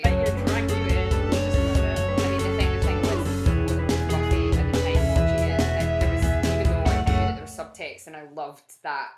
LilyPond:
<<
  \new Staff \with { instrumentName = "Lead electric guitar" } { \time 4/4 \key fis \minor \tempo 4 = 141 r4. a'4. cis''4 | cis''4. a'2 r8 | r4. gis'4 r8 b'8 e''8~ | e''2.~ e''8 r8 |
fis''8 fis''8 r2. | }
  \new Staff \with { instrumentName = "Clean electric guitar" } { \time 4/4 \key fis \minor <fis' cis''>8. <d' b'>16 <cis' a'>8 <cis' a'>8 <fis' cis''>8 <d' b'>4 <cis' a'>8 | <fis' cis''>8. <d' b'>16 <cis' a'>8 <cis' a'>8 <fis' cis''>8 <d' b'>4 <cis' a'>8 | <e' cis''>8. <d' b'>16 <b gis'>8 <b gis'>8 <e' cis''>8 <d' b'>4 <cis' a'>8 | <e' b'>8. <b gis'>16 <b fis'>8 <gis e'>8 <gis e'>8 <b gis'>4 <gis e'>8 |
a8 a8 r2. | }
  \new Staff \with { instrumentName = "Steel-string acoustic guitar" } { \time 4/4 \key fis \minor <fis, cis fis a cis' a'>8 <fis a cis' a'>4 <fis a cis' a'>4 <fis a cis' a'>8 <fis a cis' a'>8 <fis a cis' a'>8 | <fis, cis fis a cis' a'>8 <fis a cis' a'>4 <fis a cis' a'>4 <fis a cis' a'>8 <fis a cis' a'>8 <fis a cis' a'>8 | <e b e' gis'>8 <e b e' gis'>4 <e b e' gis'>4 <e b e' gis'>8 <e b e' gis'>8 <e b e' gis'>8 | <e b e' gis'>8 <e b e' gis'>4 <e b e' gis'>4 <e b e' gis'>8 <e b e' gis'>8 <e b e' gis'>8 |
<fis, cis fis a cis' fis'>8 <fis, cis fis a cis' fis'>8 r2. | }
  \new Staff \with { instrumentName = "Picked electric bass" } { \clef bass \time 4/4 \key fis \minor fis,,8 fis,,8 fis,,8 fis,,8 fis,,8 fis,,8 fis,,8 fis,,8 | fis,,8 fis,,8 fis,,8 fis,,8 fis,,8 fis,,8 fis,,8 fis,,8 | e,,8 e,,8 e,,8 e,,8 e,,8 e,,8 e,,8 e,,8 | e,,8 e,,8 e,,8 e,,8 e,,8 e,,8 e,,8 e,,8 |
fis,,8 fis,,8 r2. | }
  \new DrumStaff \with { instrumentName = "Drums" } \drummode { \time 4/4 <hh bd>8 hh8 <hh sn>8 hh8 <hh bd>8 <hh bd>8 <hh sn>8 <hho bd>8 | <hh bd>8 hh8 <hh sn>8 hh8 <hh bd>8 <hh bd>8 <hh sn>8 hho8 | <hh bd>8 hh8 <hh sn>8 hh8 <hh bd>8 <hh bd>8 <hh sn>8 <hho bd>8 | <hh bd>8 hh8 <hh sn>8 hh8 <hh bd>8 <hh bd>8 <hh sn>8 <hh bd>8 |
<bd sn>8 <cymc bd>8 r4 r4 r4 | }
>>